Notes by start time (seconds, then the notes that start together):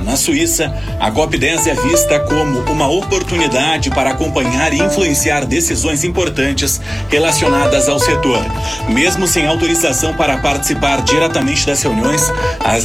Already playing: G3
1.58 A4
1.77 B4
1.94 D5
2.30 B4
2.67 A4
3.02 G4
3.37 A2 A4
3.91 G4
4.11 G4
4.45 E4
4.79 D3 D4
7.29 A4
7.46 B4
7.65 D5
8.01 B4
8.35 A4
8.42 A4
8.50 A4
8.57 A4
8.65 A4
8.72 A4
8.80 A4
8.87 A4
8.96 A4
9.07 G4
9.15 G4
9.20 G4
9.27 G4
9.36 G4
9.40 G4
9.49 G4
9.56 G4
9.62 G4
9.68 G4
9.75 G4
9.82 G4
9.91 G4
9.98 G4
10.05 G4
10.12 G4
10.20 G4
10.29 G4
10.35 G4
10.43 G4
10.50 G4
10.59 G4
10.66 G4
10.76 G4
10.82 G4
10.88 G4 A4
10.98 G4
11.08 B4
11.30 G4
11.86 A4
12.04 B4
12.13 B4
12.21 B4
12.29 B4
12.37 B4
12.43 B4
12.61 A4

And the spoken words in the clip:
na Suíça, a COP10 é vista como uma oportunidade para acompanhar e influenciar decisões importantes relacionadas relacionadas ao setor. Mesmo sem autorização para participar diretamente das reuniões, as